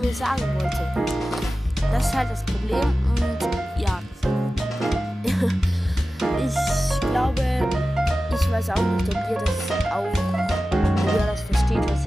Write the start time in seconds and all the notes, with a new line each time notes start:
0.03 F2, kick, crash
0.26 ride
0.37 C#2 D#5, hi-hat pedal, ride
0.60 ride
0.64 F5
0.72 C2, ride
0.76 F5
0.95 F3 A#3 D#4 G#4, kick
1.07 A#1, hi-hat pedal, ride
1.20 snare
1.31 snare
1.42 G#1, snare, ride
1.65 kick
1.77 F#1, hi-hat pedal, ride
1.82 D#5
2.00 F5, ride
2.13 G#1 F5, ride
2.47 A#1, hi-hat pedal, ride
2.71 F#3 C4 F4 A#4
2.82 C2, ride
3.06 kick
3.17 D#2, hi-hat pedal, ride
3.22 D#5
3.40 F#3 C4 F4 A#4 F5, ride
3.52 F2, ride
3.57 F5
3.76 kick
3.87 G#2, hi-hat pedal, ride
4.11 muted upright bass stroke
4.23 C3 G#3 C#4 F#4 C5, ride
4.57 A#2 D#5, hi-hat pedal, ride
4.70 snare
4.80 F3 A#3 D#4 G#4 F5, snare
4.91 G#2 F5, ride
5.27 F#2, hi-hat pedal, ride
5.50 ride
5.62 F2, ride
5.86 kick
5.97 D#2, hi-hat pedal, ride
6.19 F3 A#3 D#4 G#4, ride
6.32 C#2 D#5
6.56 F5
6.67 F#1 D#5, hi-hat pedal, ride
6.90 C#5
7.02 G#1 F3 A#3 D#4 G#4, ride
7.25 kick
7.37 C2, hi-hat pedal, ride
7.59 F#3 C4 F4 A#4, kick
7.71 C#2 D#5, ride
7.96 F5
8.06 D#2, hi-hat pedal, ride
8.10 D#5
8.30 C#5, kick
8.41 F2, ride
8.75 F#2 F#3 C4 F4 A#4, hi-hat pedal, ride
8.99 kick, ride
9.10 G#2, ride
9.15 F5
9.36 C#5
9.45 F2 C5, hi-hat pedal, ride
9.58 snare
9.68 D#5, snare, ride
9.79 G#2, ride
9.85 F5
10.04 G#4
10.13 F#2 C#5, hi-hat pedal, ride
10.34 E5
10.38 F5
10.49 F2 D#5, snare, ride
10.71 D#3 G#3 C#4 F#4 G#4, kick, ride
10.83 F#2 C#5, hi-hat pedal
10.96 snare
11.07 D#5, snare
11.18 A#1, kick, crash
11.52 B1 G#5, snare, hi-hat pedal, ride
11.74 F3 A#3 D#4 G#4 F5, kick
11.86 C#2, ride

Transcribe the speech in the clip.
mir sagen wollte. Das ist halt das Problem und ja. ich glaube, ich weiß auch nicht, ob ihr das auch, ob ihr das versteht, was